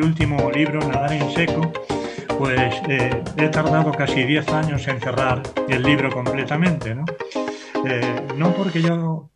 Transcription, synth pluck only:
0.38 A#3 D4 G4 A#4
0.81 A#3 D4 G4 A#4
1.20 A#3 D4 G4 A#4
1.47 A#3 D4 G4 A#4
1.90 A#3 D4 G4 A#4
2.29 A#3 D4 G4 A#4
2.57 C4 D#4 G4 A#4
2.99 C4 D#4 G4 A#4
3.39 C4 D#4 G4 A#4
3.66 C4 D#4 G4 A#4
4.08 C4 D#4 G4 A#4
4.48 C4 D#4 G#4 C5
5.17 C4 D#4 G#4 C5
5.57 C4 D#4 G#4 C5
5.84 C4 D#4 G#4 C5
6.26 C4 D#4 G#4 C5
7.35 C4 D#4 G#4 C5
7.75 C4 D#4 G#4 C5
8.02 C4 D#4 G#4 C5
8.44 C4 D#4 G#4 C5

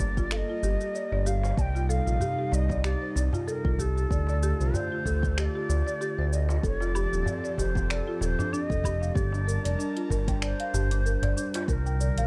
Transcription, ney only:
Already playing: D5
0.32 F5
0.36 D#5
1.26 F5
1.57 G5 A5
1.89 F5
2.53 D#5
2.84 D5
3.47 A#4
3.79 A4
4.74 C5
5.39 D#5
5.44 D5
6.34 D#5
6.65 C#5
6.77 D5
7.59 C5
7.91 A4 A#4
8.22 C5 D5
8.52 D5
8.63 D#5
9.14 D5
10.42 C5
11.69 A#4 C5

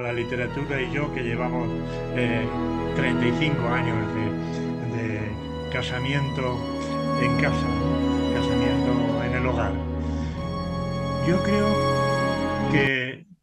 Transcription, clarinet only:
0.04 B4
0.48 A#4
0.70 F#4
0.91 G#4
1.36 E4
2.42 F#4
2.65 G#4
2.86 B4
3.09 A#4
3.31 B4
3.51 A#4
3.95 G#4
5.25 B4
6.54 C#5
7.80 B4
9.10 F#4
10.36 C#5

